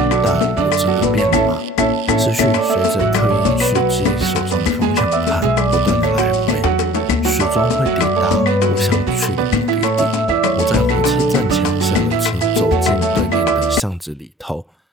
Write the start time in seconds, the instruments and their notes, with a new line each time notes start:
Already playing: upright bass B1
0.11 upright piano F#3 F#4 A4, vibraphone D5 D6, high bongo, high conga, long guiro, claves, maracas
0.26 upright piano F#3 F#4 A4, vibraphone E5 E6, high bongo, high conga, maracas
0.41 high bongo, high conga, short guiro, maracas
0.56 upright bass F#2, upright piano D3 D4 D5, vibraphone D5 D6, short guiro, maracas
0.72 high bongo, high conga, long guiro, claves, maracas
0.87 upright piano F#3 F#4 A4, high bongo, high conga
1.02 upright bass A1, vibraphone B4 B5, high bongo, low bongo, high conga, short guiro, maracas
1.17 upright piano A3 A4 C#5, vibraphone C#5 C#6, high bongo, high conga, short guiro, claves, maracas
1.32 upright bass A1, upright piano C#4 E4 A4, vibraphone C#5 E5 A5, high bongo, high conga, long guiro, claves, maracas
1.78 upright bass A1, upright piano C#4 E4 A4, vibraphone C#5 E5 A5, high bongo, high conga, long guiro, claves, maracas
2.08 upright bass A1, upright piano C#4 E4 A4, vibraphone C#5 E5 A5, high bongo, high conga, long guiro, claves, maracas
2.38 upright bass A1, upright piano C#4 E4 A4, vibraphone C#5 E5 A5, high bongo, high conga, long guiro, claves, maracas
2.54 upright piano A3 A4 C#5, vibraphone D5 D6, high bongo, high conga, long guiro, claves, maracas
2.69 upright piano A3 A4 C#5, vibraphone E5 E6, high conga
2.84 high bongo, high conga, short guiro, maracas
2.99 upright bass A1, upright piano F#3 F#4 F#5, high bongo, high conga, short guiro, maracas
3.15 vibraphone D5 D6, high bongo, high conga, low conga, long guiro, claves, maracas
3.30 upright piano A3 A4 C#5, high bongo, high conga, low conga
3.45 upright bass B1, vibraphone C#5 C#6, high bongo, low bongo, high conga, short guiro, maracas
3.60 upright piano B3 B4 D5, vibraphone B4 B5, high bongo, short guiro, claves, maracas
3.75 upright piano F#3 F#4 F#5, high bongo, high conga, long guiro, maracas
3.90 high conga
4.05 upright piano B3 B4 D5, high bongo, high conga, short guiro, claves, maracas
4.20 upright bass F#2, upright piano F#3 F#4 F#5, high bongo, high conga, short guiro, maracas
4.36 high bongo, high conga, long guiro, maracas
4.51 upright piano B3 B4 D5, high bongo, high conga, maracas
4.66 upright bass E2, high bongo, low bongo, high conga, short guiro, claves, maracas
4.81 upright piano G#3 G#4 G#5, high bongo, high conga, short guiro, maracas
4.96 upright piano B3 B4 D5, vibraphone D5 D6, high bongo, high conga, long guiro, claves, maracas
5.12 upright piano B3 B4 D5, vibraphone E5 E6, high conga, maracas
5.27 high bongo, high conga, short guiro, maracas
5.42 upright bass B1, upright piano G#3 G#4 G#5, vibraphone E5 E6, high bongo, high conga, short guiro, maracas
5.57 vibraphone D5 D6, high bongo, high conga, low conga, long guiro, claves, maracas
5.72 upright piano B3 B4 D5, high bongo, high conga, maracas
5.87 upright bass A1, high bongo, low bongo, high conga, short guiro, maracas
6.03 upright piano A3 A4 C#5, vibraphone C#5 C#6, high bongo, high conga, short guiro, claves, maracas
6.18 upright piano F#3 F#4 F#5, high bongo, high conga, long guiro, maracas
6.33 high conga, maracas
6.48 upright piano A3 A4 C#5, high bongo, high conga, short guiro, claves, maracas
6.63 upright bass E2, upright piano F#3 F#4 F#5, high bongo, high conga, short guiro, maracas
6.78 high bongo, high conga, long guiro, maracas
6.94 upright piano A3 A4 C#5, low bongo, high conga, maracas
7.09 upright bass D2, low bongo, high conga, short guiro, claves, maracas
7.24 upright piano F#3 F#4 F#5, low bongo, short guiro, maracas
7.40 upright piano A3 A4 C#5, vibraphone D5 D6, high bongo, high conga, long guiro, claves, maracas
7.55 upright piano A3 A4 C#5, vibraphone E5 E6, high conga
7.70 high bongo, high conga, short guiro, maracas
7.85 upright bass F#2, upright piano F#3 F#4 F#5, high bongo, high conga, short guiro, maracas
8.00 vibraphone D5 D6, high bongo, high conga, low conga, long guiro, claves, maracas
8.16 upright piano A3 A4 C#5, high bongo, high conga
8.31 upright bass G2, vibraphone C#5 C#6, high bongo, low bongo, high conga, short guiro, maracas
8.46 upright piano B3 B4 D5, vibraphone B4 B5, high bongo, short guiro, claves, maracas
8.61 upright piano F#3 F#4 F#5, high bongo, long guiro, maracas
8.77 high conga, maracas
8.91 upright piano B3 B4 D5, high bongo, high conga, short guiro, claves, maracas
9.07 upright bass B2, upright piano F#3 F#4 F#5, high bongo, high conga, short guiro, maracas
9.22 high bongo, high conga, long guiro, maracas
9.38 upright piano B3 B4 D5, high bongo, high conga
9.52 upright bass A2, high bongo, low bongo, high conga, short guiro, claves, maracas
9.68 upright piano E3 E4 E5, high bongo, short guiro, maracas
9.83 upright piano A3 A4 C#5, vibraphone C#5 C#6, high bongo, long guiro, claves, maracas
9.98 upright piano A3 A4 C#5, vibraphone E5 E6, high conga, maracas
10.13 high bongo, high conga, short guiro, maracas
10.28 upright bass E2, upright piano E3 E4 E5, vibraphone D5 D6, high bongo, high conga, short guiro, maracas
10.44 vibraphone C#5 C#6, high bongo, high conga, low conga, long guiro, claves, maracas
10.59 upright piano A3 A4 C#5, high bongo, high conga, maracas
10.73 upright bass B1, vibraphone B4 B5, high bongo, low bongo, high conga, short guiro, maracas
10.89 upright piano F#3 F#4 A4, vibraphone A4 A5, high bongo, short guiro, claves, maracas
11.04 upright piano D3 D4 D5, high bongo, long guiro, maracas
11.19 high conga, maracas
11.34 upright piano F#3 F#4 A4, high bongo, high conga, short guiro, claves, maracas
11.49 upright bass F#2, upright piano D3 D4 D5, high bongo, short guiro, maracas
11.65 high bongo, high conga, long guiro, maracas
11.80 upright piano F#3 F#4 A4, high bongo, high conga, maracas
11.95 upright bass A1, high bongo, low bongo, high conga, short guiro, claves, maracas
12.10 upright piano E3 E4 E5, high bongo, short guiro, maracas
12.25 high bongo, high conga, long guiro, claves, maracas
12.41 upright piano E3 E4 E5, high conga, maracas
12.56 vibraphone A4 A5, high bongo, high conga, short guiro, maracas
12.71 upright bass E2, upright piano A3 A4 C#5, vibraphone F#4 F#5, high bongo, high conga, short guiro, maracas
12.86 vibraphone E5 E6, high bongo, high conga, low conga, long guiro, claves, maracas
13.01 upright piano A3 A4 C#5, high bongo, high conga, low conga, maracas
13.16 upright bass D2, high bongo, low bongo, high conga, short guiro, maracas
13.31 upright piano E3 E4 E5, vibraphone D5 D6, high bongo, short guiro, claves, maracas
13.47 upright piano E3 E4 E5, high bongo, high conga, long guiro, maracas
13.62 high conga, maracas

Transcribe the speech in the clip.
但我真的变了吗？思绪随着客运司机手上的方向盘不断的来回，始终会抵达我想去的目的地。我在火车站前下了车，走进对面的巷子里头，